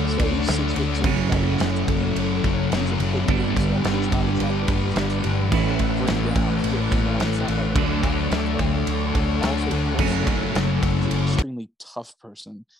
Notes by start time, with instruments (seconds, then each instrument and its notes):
Already playing: fingered electric bass D2, distorted electric guitar D3 A3 D4, overdriven electric guitar D3 F#3 A3 D4, string machine D4 A4 C#5 F#5
0.18 fingered electric bass D2, distorted electric guitar A3 D4, kick, ride
0.47 fingered electric bass D2, distorted electric guitar D3 A3 D4, snare, ride
0.75 fingered electric bass D2, distorted electric guitar A3 D4, ride
1.03 fingered electric bass F#1, distorted electric guitar F#2 C#3 F#3, overdriven electric guitar A3 C#4, string machine E4 C#5, kick, crash
1.31 fingered electric bass F#1, distorted electric guitar F#3, kick, ride
1.35 distorted electric guitar C#3
1.59 fingered electric bass F#1, distorted electric guitar F#2 C#3 F#3, snare, ride
1.88 fingered electric bass F#1, kick, ride
2.16 fingered electric bass F#1, ride
2.43 fingered electric bass F#1, distorted electric guitar C#3 F#3, kick, ride
2.71 fingered electric bass F#1, distorted electric guitar F#2 C#3 F#3, snare, ride
2.99 fingered electric bass F#1, distorted electric guitar C#3 F#3, ride
3.27 fingered electric bass G1, distorted electric guitar G2 D3 G3, overdriven electric guitar B3, string machine D4 G4 B4, kick, ride
3.31 overdriven electric guitar D4
3.55 fingered electric bass G1, distorted electric guitar D3 G3, kick, ride
3.83 fingered electric bass G1, distorted electric guitar G2 D3 G3, snare, ride
4.12 fingered electric bass G1, kick, ride
4.40 fingered electric bass G1, ride
4.67 fingered electric bass G1, distorted electric guitar D3 G3, kick, ride
4.95 fingered electric bass G1, distorted electric guitar G2 D3 G3, snare, ride
5.23 fingered electric bass G1, distorted electric guitar D3 G3, ride
5.51 fingered electric bass A1, distorted electric guitar A2 E3 A3, string machine C#4 A4 F#5, overdriven electric guitar C#4 E4, kick, crash
5.79 fingered electric bass A1, distorted electric guitar E3 A3, kick, ride
6.07 fingered electric bass A1, distorted electric guitar A2 E3 A3, snare, ride
6.36 fingered electric bass A1, kick, ride
6.64 fingered electric bass A1, ride
6.90 fingered electric bass A1, distorted electric guitar E3 A3, kick, ride
7.18 fingered electric bass A1, distorted electric guitar A2 E3 A3, snare, ride
7.46 fingered electric bass A1, distorted electric guitar E3 A3, ride
7.75 fingered electric bass D2, distorted electric guitar D3 A3 D4, overdriven electric guitar F#3, string machine D4 C#5, kick, ride
8.03 fingered electric bass D2, distorted electric guitar A3 D4, kick, ride
8.31 fingered electric bass D2, distorted electric guitar D3 A3 D4, snare, ride
8.59 fingered electric bass D2, kick, ride
8.87 fingered electric bass D2, ride
9.15 fingered electric bass D2, distorted electric guitar A3 D4, kick, ride
9.42 fingered electric bass D2, distorted electric guitar D3 A3 D4, snare, ride
9.70 fingered electric bass D2, distorted electric guitar A3 D4, ride
9.98 fingered electric bass F#1, distorted electric guitar F#2 C#3 F#3, overdriven electric guitar A3 C#4, string machine E4, kick, crash
10.25 fingered electric bass F#1, distorted electric guitar C#3 F#3, kick, ride
10.53 fingered electric bass F#1, distorted electric guitar F#2 C#3 F#3, snare, ride
10.83 fingered electric bass F#1, kick, ride
11.11 fingered electric bass F#1, ride
11.37 fingered electric bass F#1, distorted electric guitar F#3, kick, ride